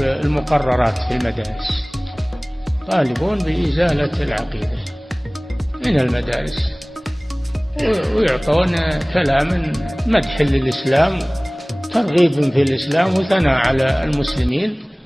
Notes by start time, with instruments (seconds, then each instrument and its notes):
Already playing: ambient pad D#4 C#5 F#5
0.22 kick, snare, shaker
0.37 sub bass D#1, synth arpeggio sound D#4, low bongo
0.47 synth arpeggio sound D#4, snare, closed hi-hat, shaker
0.62 claves
0.72 synth arpeggio sound C#4, kick, shaker
0.86 snare, mid tom, shaker
0.96 sub bass C#2, synth arpeggio sound D#5, closed hi-hat
1.11 sub bass D#1, shaker
1.20 finger snap, kick, snare, closed hi-hat, claves, shaker
1.35 mid tom
1.45 sub bass D#1, closed hi-hat, shaker
1.59 synth arpeggio sound D#4
1.69 sub bass D#1, synth arpeggio sound D#4, kick, shaker
1.84 claves
1.94 sub bass D#1, synth arpeggio sound C#4, snare, closed hi-hat, mid tom, shaker
2.18 synth arpeggio sound D#5, kick, snare, shaker
2.33 sub bass D#1, low bongo
2.43 closed hi-hat, claves, shaker
2.66 sub bass C#2, kick, shaker
2.81 synth arpeggio sound D#4
2.91 synth arpeggio sound D#4, closed hi-hat, shaker
3.05 closed hi-hat, claves
3.15 synth arpeggio sound C#4, finger snap, kick, snare, closed hi-hat, open hi-hat
3.30 sub bass A#1
3.40 synth arpeggio sound D#5, closed hi-hat, shaker
3.54 snare
3.65 kick, claves, shaker
3.79 sub bass A#1
3.88 sub bass D#1, snare, closed hi-hat, mid tom, low bongo, shaker
4.03 synth arpeggio sound D#4
4.13 synth arpeggio sound D#4, kick, snare, shaker
4.28 sub bass D#1, low bongo, claves
4.38 synth arpeggio sound C#4, closed hi-hat, shaker
4.62 synth arpeggio sound D#5, kick, shaker
4.77 mid tom
4.87 closed hi-hat, claves, shaker
5.11 finger snap, kick, snare, closed hi-hat, shaker
5.25 synth arpeggio sound A#4, mid tom
5.35 synth arpeggio sound D#4, closed hi-hat, shaker
5.50 sub bass A#1, low bongo, claves
5.60 sub bass D#1, kick, shaker
5.74 synth arpeggio sound D#4
5.84 sub bass D#1, synth arpeggio sound D#4, snare, closed hi-hat, mid tom, shaker
5.99 claves, shaker
6.08 synth arpeggio sound C#4, kick, snare, shaker
6.23 sub bass D#1, low bongo
6.33 synth arpeggio sound D#5, closed hi-hat, shaker
6.47 shaker
6.57 sub bass C#2, kick, claves, shaker
6.82 closed hi-hat, shaker
6.96 synth arpeggio sound D#4, closed hi-hat, shaker
7.06 synth arpeggio sound D#4, finger snap, kick, snare, closed hi-hat, open hi-hat, shaker
7.20 sub bass A#1, ambient pad F5, claves
7.30 synth arpeggio sound C#4, closed hi-hat, shaker
7.43 snare, shaker
7.54 synth arpeggio sound D#5, kick, shaker
7.69 sub bass A#1
7.79 sub bass D#1, snare, closed hi-hat, mid tom, low bongo, claves, shaker
7.94 shaker
8.03 kick, snare, shaker
8.18 sub bass D#1, synth arpeggio sound D#4, low bongo
8.28 synth arpeggio sound D#4, snare, closed hi-hat, shaker
8.42 claves, shaker
8.52 synth arpeggio sound C#4, kick, shaker
8.67 snare, mid tom, shaker
8.77 sub bass C#2, synth arpeggio sound D#5, closed hi-hat
8.91 sub bass D#1, shaker
9.00 finger snap, kick, snare, closed hi-hat, claves, shaker
9.15 mid tom
9.25 sub bass D#1, closed hi-hat, shaker
9.40 synth arpeggio sound D#4, shaker
9.50 sub bass D#1, synth arpeggio sound D#4, kick, shaker
9.64 claves
9.74 sub bass D#1, synth arpeggio sound C#4, snare, closed hi-hat, mid tom, shaker
9.89 shaker
9.98 synth arpeggio sound D#5, kick, snare, shaker
10.13 sub bass D#1, low bongo
10.23 closed hi-hat, claves, shaker
10.37 shaker
10.47 sub bass C#2, kick, shaker
10.62 synth arpeggio sound D#4
10.72 synth arpeggio sound D#4, snare, closed hi-hat, shaker
10.86 snare, claves, shaker
10.95 synth arpeggio sound C#4, finger snap, kick, snare, closed hi-hat, open hi-hat, shaker
11.11 sub bass A#1
11.20 synth arpeggio sound D#5, snare, closed hi-hat, shaker
11.35 shaker
11.45 claves, shaker
11.58 snare, shaker
11.69 closed hi-hat, mid tom, low bongo
11.84 synth arpeggio sound D#4, closed hi-hat, shaker
11.93 synth arpeggio sound D#4, snare, shaker
12.08 low bongo, claves
12.18 synth arpeggio sound C#4, closed hi-hat, shaker
12.33 shaker
12.42 synth arpeggio sound D#5, shaker
12.57 mid tom
12.67 closed hi-hat, claves, shaker
12.81 shaker
12.91 finger snap, snare, closed hi-hat, shaker
12.98 snare, shaker
13.05 synth arpeggio sound A#4, snare, mid tom, shaker
13.10 snare, shaker
13.16 synth arpeggio sound D#5, closed hi-hat, shaker
13.30 low bongo, claves, shaker
13.40 sub bass D#1, kick, shaker
13.54 low bongo
13.64 sub bass D#1, synth arpeggio sound D#4, snare, closed hi-hat, mid tom, claves, shaker
13.79 synth arpeggio sound D#5, shaker
13.89 kick, snare, shaker
13.94 ambient pad F#5
14.03 sub bass D#1, synth arpeggio sound A#4, low bongo
14.13 closed hi-hat, shaker
14.28 synth arpeggio sound D#4, claves, shaker
14.37 sub bass C#2, kick, low bongo, shaker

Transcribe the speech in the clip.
المقررات في المدارس. طالبون بإزالة العقيدة من المدارس. ويعطون كلام مدح للإسلام ترغيب في الإسلام وثناء على المسلمين.